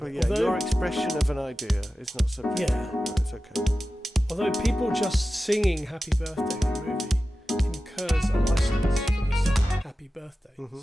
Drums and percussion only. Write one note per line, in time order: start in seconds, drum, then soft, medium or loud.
0.22 kick loud
0.22 closed hi-hat medium
0.36 closed hi-hat soft
0.61 closed hi-hat soft
0.71 kick loud
0.71 closed hi-hat medium
1.10 closed hi-hat soft
1.21 kick loud
1.21 closed hi-hat medium
1.59 closed hi-hat soft
1.70 kick loud
1.70 closed hi-hat medium
1.83 closed hi-hat soft
2.08 closed hi-hat soft
2.19 kick loud
2.19 closed hi-hat medium
2.33 closed hi-hat soft
2.57 closed hi-hat soft
2.68 kick loud
2.68 closed hi-hat medium
3.06 closed hi-hat soft
3.17 kick loud
3.17 closed hi-hat medium
3.56 closed hi-hat soft
3.66 kick loud
3.66 closed hi-hat medium
3.80 closed hi-hat soft
4.05 closed hi-hat soft
4.16 kick loud
4.16 closed hi-hat medium
4.30 closed hi-hat soft
4.54 closed hi-hat soft
4.65 kick loud
4.65 closed hi-hat medium
5.03 closed hi-hat soft
5.14 kick loud
5.14 closed hi-hat medium
5.52 closed hi-hat soft
5.64 kick loud
5.64 closed hi-hat medium
5.77 closed hi-hat soft
6.02 closed hi-hat soft
6.12 kick loud
6.12 closed hi-hat medium
6.26 closed hi-hat soft
6.50 closed hi-hat soft
6.62 kick loud
6.62 closed hi-hat medium
6.75 closed hi-hat soft
7.00 closed hi-hat soft
7.11 kick loud
7.11 closed hi-hat medium
7.49 closed hi-hat soft
7.59 kick loud
7.59 closed hi-hat medium
7.74 closed hi-hat soft
7.98 closed hi-hat soft
8.09 kick loud
8.09 closed hi-hat medium
8.23 closed hi-hat soft
8.23 high conga medium
8.47 closed hi-hat soft
8.58 kick loud
8.58 clap loud
8.58 closed hi-hat medium
8.73 high conga medium
8.83 low conga medium
8.96 closed hi-hat soft
9.08 kick loud
9.08 closed hi-hat medium
9.08 high conga medium
9.45 closed hi-hat soft
9.45 high conga medium
9.45 low conga medium
9.56 kick loud
9.56 clap loud
9.56 closed hi-hat medium
9.70 closed hi-hat soft